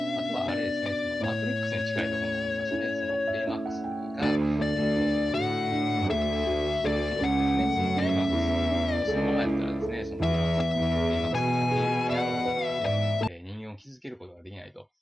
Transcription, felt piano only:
0.00 1.17 B2 medium
0.00 0.45 B3 soft
0.00 1.23 C#4 soft
0.00 0.46 D4 soft
0.45 1.18 B3 soft
0.45 1.19 D4 soft
1.21 4.17 A2 medium
1.95 2.68 A3 soft
1.95 2.69 C#4 soft
1.95 2.69 E4 soft
2.70 3.43 A3 soft
2.70 3.44 C#4 soft
2.70 3.44 E4 soft
3.09 3.26 C#5 medium
3.27 3.45 E5 soft
3.47 4.19 A3 soft
3.47 4.19 C#4 soft
3.47 4.19 E4 soft
3.47 3.64 E5 medium
3.65 3.83 F#5 medium
3.84 4.19 G5 soft
4.21 7.17 D3 medium
4.59 6.05 A3 soft
4.96 5.70 D4 medium
5.33 6.45 F#4 medium
5.71 7.17 D4 medium
6.09 6.82 A4 medium
6.46 7.19 F#4 soft
6.84 7.20 A4 medium
7.21 10.17 C#3 medium
7.58 9.04 A3 medium
7.96 8.69 C#4 medium
8.33 9.43 E4 medium
8.70 10.17 C#4 medium
9.07 9.81 A4 medium
9.45 10.18 E4 medium
9.82 10.19 A4 medium
10.20 13.16 E3 medium
10.57 12.04 B3 medium
10.95 11.69 G#4 medium
11.33 12.44 B4 medium
11.71 13.17 G#4 medium
12.08 12.82 D5 medium
12.45 13.18 B4 medium
12.83 13.20 D5 medium
13.21 13.28 A3 medium

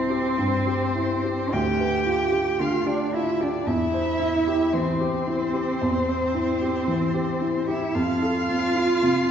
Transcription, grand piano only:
0.00 1.48 C2 soft
0.00 0.27 E4 soft
0.00 1.55 C5 soft
0.10 0.54 G4 soft
0.38 0.84 G2 soft
0.67 1.13 G4 soft
0.95 1.41 E4 soft
1.24 1.52 G4 soft
1.53 3.64 D2 soft
1.80 2.23 B4 soft
2.06 2.49 F4 soft
2.32 2.76 G4 soft
2.60 3.03 D3 soft
2.86 3.30 G4 soft
3.13 3.57 F4 soft
3.40 3.67 G4 soft
3.67 5.78 E2 soft
3.94 4.37 C5 soft
4.20 4.64 E4 soft
4.47 4.91 G4 soft
4.74 5.17 E3 soft
5.00 5.44 G4 soft
5.27 5.71 E4 soft
5.53 5.97 G4 soft
5.81 7.91 E2 soft
6.09 6.51 C5 soft
6.34 6.78 E4 soft
6.62 7.04 G4 soft
6.88 7.31 E3 soft
7.14 7.58 G4 soft
7.41 7.84 E4 soft
7.68 7.95 G4 soft
7.95 9.30 F2 soft
8.22 8.65 A4 soft
8.49 8.91 C4 soft
8.75 9.18 F4 soft
9.02 9.30 C3 soft

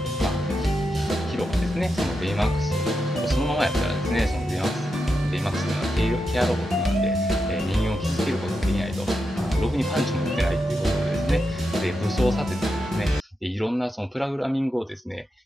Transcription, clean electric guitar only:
0.05 0.46 C5 medium
0.50 0.64 A4 medium
0.64 1.93 G4 medium
2.43 2.73 A4 medium
2.71 3.16 C5 medium
3.16 3.31 D5 medium
3.32 3.59 C5 loud
3.62 4.07 C5 medium
4.06 4.20 A4 medium
4.20 5.49 F#4 medium
5.97 6.73 A4 medium
6.71 6.85 F5 medium
6.86 7.59 E5 medium
7.59 7.73 C#5 medium
7.75 8.04 C5 medium
8.04 8.89 C#5 medium
9.55 9.62 A4 medium
9.83 10.27 C5 medium
10.27 10.86 D5 medium
10.87 11.27 D5 medium
11.30 12.59 C#5 medium

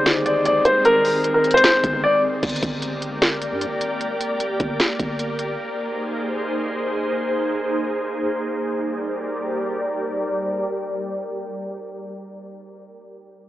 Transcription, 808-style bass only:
0.00 0.61 G1 loud
1.84 2.03 G1 loud
2.43 2.62 G1 loud
2.63 3.53 G1 loud
3.51 3.68 G2 loud
3.66 3.80 G1 medium
4.60 4.79 G1 loud
5.00 5.56 G1 loud

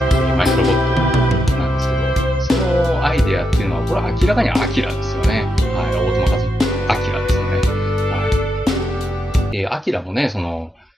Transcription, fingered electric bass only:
0.11 0.43 C2 medium
0.45 1.09 B1 medium
1.13 1.45 B1 medium
1.47 2.12 C2 loud
2.16 2.47 C2 medium
2.50 3.15 B1 medium
3.19 3.50 G1 medium
3.53 4.17 A1 loud
4.22 4.53 A1 medium
4.55 5.20 G1 medium
5.24 5.56 G1 medium
5.58 6.22 A1 loud
6.26 6.58 A1 medium
6.60 7.25 F#1 medium
7.29 7.61 F#1 medium
7.63 8.28 G1 medium
8.32 8.64 G1 medium
8.66 9.30 F1 medium
9.35 9.53 G1 medium

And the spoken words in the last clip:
えー、マイクロボットなんですけど、そのアイデアっていうのは、これは明らかにアキラですよね。はい。大友和彦のアキラですよね。はい。で、アキラもね、その、